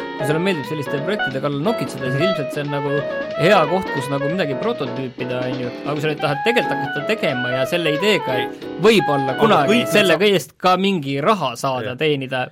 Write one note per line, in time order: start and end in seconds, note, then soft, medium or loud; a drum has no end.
0.00 0.30 D#2 medium
0.00 0.17 C#3 medium
0.00 0.17 F#3 medium
0.00 0.17 C4 medium
0.00 0.18 F4 medium
0.00 0.18 G#4 medium
0.00 0.21 A#4 medium
0.18 0.30 G#3 medium
0.18 0.30 C#4 medium
0.18 0.30 F#4 medium
0.18 0.35 G#4 medium
0.18 0.30 B4 medium
0.18 0.30 D#5 medium
0.18 ride soft
0.30 0.51 F#2 medium
0.30 0.53 A4 medium
0.30 ride medium
0.52 0.68 A#4 medium
0.52 muted upright bass stroke soft
0.52 snare soft
0.63 0.96 B2 medium
0.63 0.86 B4 medium
0.63 hi-hat pedal medium
0.63 ride medium
0.86 1.29 F#3 medium
0.86 1.29 B3 medium
0.86 1.29 E4 medium
0.86 1.29 A4 medium
0.86 1.01 C#5 medium
0.86 1.30 C#5 medium
0.86 ride medium
0.96 1.29 A2 medium
0.96 1.19 D#5 medium
0.96 ride medium
1.19 1.26 F#5 loud
1.30 1.42 G#2 medium
1.30 hi-hat pedal medium
1.30 ride medium
1.41 1.52 F#2 medium
1.52 1.62 E2 medium
1.52 ride soft
1.63 1.96 F#2 medium
1.63 2.57 F#3 medium
1.63 2.57 B3 medium
1.63 2.58 E4 medium
1.63 2.58 A4 medium
1.63 2.58 C#5 medium
1.63 ride medium
1.67 1.86 E5 medium
1.86 2.02 G#4 soft
1.86 snare medium
1.96 2.29 E2 medium
1.96 hi-hat pedal medium
1.96 ride medium
2.01 2.20 C#5 medium
2.18 2.36 E5 loud
2.18 ride medium
2.29 2.50 D#2 medium
2.29 ride medium
2.34 2.53 D#5 loud
2.51 2.69 F#4 medium
2.51 muted upright bass stroke soft
2.51 snare medium
2.63 2.95 C#2 medium
2.63 hi-hat pedal medium
2.63 ride medium
2.67 2.90 A4 medium
2.86 3.02 C#5 loud
2.86 kick medium
2.96 3.28 A1 medium
2.96 3.17 F#3 medium
2.96 3.17 B3 medium
2.96 3.17 E4 medium
2.96 3.17 A4 medium
2.96 3.18 C#5 medium
2.96 ride medium
3.00 3.13 D#5 loud
3.09 3.25 C#5 medium
3.09 snare soft
3.20 3.36 D#5 medium
3.20 snare medium
3.29 3.62 G1 medium
3.29 hi-hat pedal medium
3.29 ride medium
3.34 3.54 E5 loud
3.52 3.63 F#3 medium
3.52 3.63 B3 medium
3.52 3.63 E4 medium
3.52 3.64 A4 medium
3.52 3.70 B4 loud
3.52 3.64 C#5 medium
3.52 kick medium
3.52 ride medium
3.63 3.96 F#1 medium
3.63 ride medium
3.68 3.87 A4 medium
3.85 3.96 F#3 medium
3.85 3.96 B3 medium
3.85 3.96 E4 medium
3.85 3.96 A4 medium
3.85 4.03 A#4 loud
3.85 3.97 C#5 medium
3.85 snare medium
3.96 4.29 G#1 medium
3.96 hi-hat pedal medium
3.96 ride medium
4.01 4.20 B4 medium
4.18 4.35 C#5 loud
4.18 ride soft
4.29 4.62 A1 medium
4.29 4.86 D#5 medium
4.29 ride medium
4.51 4.62 F#3 medium
4.51 4.62 B3 medium
4.51 4.62 E4 medium
4.51 4.63 A4 medium
4.51 4.63 C#5 medium
4.63 4.96 B1 medium
4.63 hi-hat pedal medium
4.63 ride medium
4.74 snare soft
4.85 4.96 F#3 medium
4.85 4.96 B3 medium
4.85 4.96 E4 medium
4.85 4.97 A4 medium
4.85 4.97 C#5 medium
4.85 snare medium
4.96 5.29 C#2 medium
4.96 ride medium
5.18 5.62 F#3 medium
5.18 5.62 B3 medium
5.18 5.62 E4 medium
5.18 5.62 A4 medium
5.18 5.62 B4 medium
5.18 snare soft
5.29 5.62 E2 medium
5.29 hi-hat pedal medium
5.41 snare medium
5.52 snare medium
5.63 5.95 F#2 medium
5.63 5.83 E3 medium
5.63 5.83 A3 soft
5.63 5.83 D4 medium
5.63 5.83 G4 soft
5.63 5.83 C5 medium
5.63 kick medium
5.63 crash medium
5.74 snare soft
5.85 6.14 D#3 medium
5.85 6.14 G#3 medium
5.85 6.14 C#4 medium
5.85 6.15 F#4 medium
5.85 6.15 B4 medium
5.85 snare soft
5.96 6.29 G#2 medium
5.96 hi-hat pedal medium
5.96 ride medium
6.17 6.36 G5 medium
6.17 ride soft
6.29 6.61 D#2 medium
6.29 ride medium
6.34 6.87 G#5 medium
6.62 6.94 E2 medium
6.62 6.82 C#3 medium
6.62 6.83 F#3 medium
6.62 6.83 B3 medium
6.62 6.83 E4 medium
6.62 6.83 A4 medium
6.62 hi-hat pedal medium
6.62 ride medium
6.84 7.02 F#5 medium
6.84 ride soft
6.95 7.27 F#2 medium
6.95 7.89 A3 medium
6.95 7.89 D#4 soft
6.95 7.89 E4 medium
6.95 7.89 G#4 medium
6.95 7.89 C#5 medium
6.95 ride medium
7.00 7.12 E5 medium
7.11 7.24 D#5 medium
7.17 ride soft
7.22 7.34 E5 medium
7.28 7.61 D#2 medium
7.28 hi-hat pedal medium
7.28 ride medium
7.33 7.51 F#5 loud
7.52 7.67 E5 loud
7.62 7.94 E2 medium
7.62 7.84 D#5 medium
7.62 ride soft
7.85 8.01 C#5 loud
7.95 8.27 C#2 medium
7.95 hi-hat pedal medium
7.95 ride medium
8.00 8.22 B4 medium
8.20 8.31 A4 medium
8.27 8.60 F#1 medium
8.27 8.49 D#3 medium
8.27 8.49 G#3 medium
8.27 8.49 C#4 medium
8.27 8.49 F#4 medium
8.27 8.49 B4 medium
8.27 ride medium
8.32 8.44 G#4 medium
8.61 8.94 E1 medium
8.61 8.81 D#3 medium
8.61 8.82 G#3 medium
8.61 8.82 C#4 medium
8.61 8.82 F#4 medium
8.61 8.82 B4 medium
8.61 hi-hat pedal medium
8.61 ride medium
8.83 ride medium
8.95 9.27 G#1 medium
8.95 ride medium
8.99 9.33 G#5 loud
9.06 snare soft
9.17 snare soft
9.27 9.60 B1 medium
9.27 9.60 D#3 medium
9.27 9.79 G#3 medium
9.27 9.79 C#4 medium
9.27 9.80 F#4 medium
9.27 9.80 B4 medium
9.27 hi-hat pedal medium
9.27 ride medium
9.31 9.54 F#5 medium
9.49 9.67 D#5 loud
9.49 kick medium
9.49 ride medium
9.60 9.93 C#2 medium
9.60 10.12 D#3 medium
9.60 10.12 E3 medium
9.60 10.12 A3 medium
9.60 10.13 G#4 medium
9.60 10.13 C#5 medium
9.60 ride medium
9.65 10.16 E5 medium
9.93 10.16 D#2 medium
9.93 hi-hat pedal medium
9.93 ride medium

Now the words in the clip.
kui sulle meeldib selliste projektide kallal nokitseda mm, -hmm. siis Mhm. ilmselt see on nagu hea koht, kus nagu midagi prototüüpida, on ju, aga kui sa nüüd tahad tegelikult hakata tegema ja selle ideega, et võib-olla kunagi selle sa- kõigest ka mingi raha saada, teenida